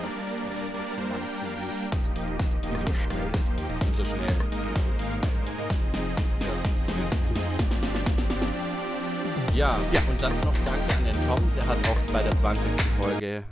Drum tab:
CC |----------------|----------------|----------------|----------------|
HH |----------------|xxoxxxoxxxoxxxox|xxoxxxoxxxoxxxox|xxoxxxoxxxoxxxox|
CP |----------------|----------------|----------------|----------------|
SD |----------------|o---o--ro-r-o---|o---or--o---o---|o-o-o-o-o-o-o-o-|
T1 |----------------|----------------|----------------|----------------|
T2 |----------------|----------------|----------------|----------------|
BD |----------------|o---o---o---o---|o---o---o---o---|o---o---o---o---|

CC |----------------|x---------------|----------------|
HH |xxoxxxox--------|xxoxx-oxx-oxxxox|xxoxx-oxx-oxxxox|
CP |----------------|----x----x--x---|----x-------x---|
SD |oooooooo--------|-------r--r-----|-----r----------|
T1 |--------------o-|----------------|----------------|
T2 |---------------o|----------------|----------------|
BD |o---o-----------|o---o---o---o---|o---o---o---o---|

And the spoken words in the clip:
noch ähm, so kulant gelöst hat. Und so Genau. schnell. Und so schnell. Ja, Ja, das ist ja abartig. ja Nee, ist cool. genau. Ja, Ja. und dann noch Danke an den Tom, der hat auch bei der 20. Folge